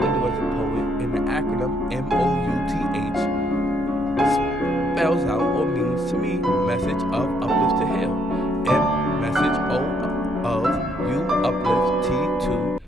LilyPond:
<<
  \new Staff \with { instrumentName = "Upright piano" } { \time 12/8 \key cis \phrygian \tempo 4. = 58 <a' a''>2. <gis' eis'' gis''>4. <eis' cis'' eis''>8 r4 | <gis' eis'' gis''>4. <cis'' gis'' cis'''>4. <b' b''>4. <a' fis'' a''>4. | <d'' a'' d'''>4 <fis'' d''' fis'''>2 <e'' e'''>4 <d'' d'''>8 <b' gis'' b''>4. | }
  \new Staff \with { instrumentName = "Upright piano" } { \time 12/8 \key cis \phrygian cis,8 <gis cis' eis'>8 <gis cis' eis'>8 <gis cis' eis'>8 <gis cis' eis'>8 <gis cis' eis'>8 eis,8 <gis cis'>8 <gis cis'>8 <gis cis'>8 <gis cis'>8 <gis cis'>8 | cis,8 <eis b cis'>8 <eis b cis'>8 <eis b cis'>8 <eis b cis'>8 <eis b cis'>8 fis,8 <fis a cis'>8 <fis a cis'>8 <fis a cis'>8 <fis a cis'>8 <fis a cis'>8 | d,8 <fis a cis'>8 <fis a cis'>8 <fis a cis'>8 <fis a cis'>8 <fis a cis'>8 gis,,8 <fis b d'>8 <fis b d'>8 <fis b d'>8 <fis b d'>8 <fis b d'>8 | }
>>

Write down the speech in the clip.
to do as a poet. And the acronym M O U T H spells out or means to me message of uplift to heal. M message O of you uplift T to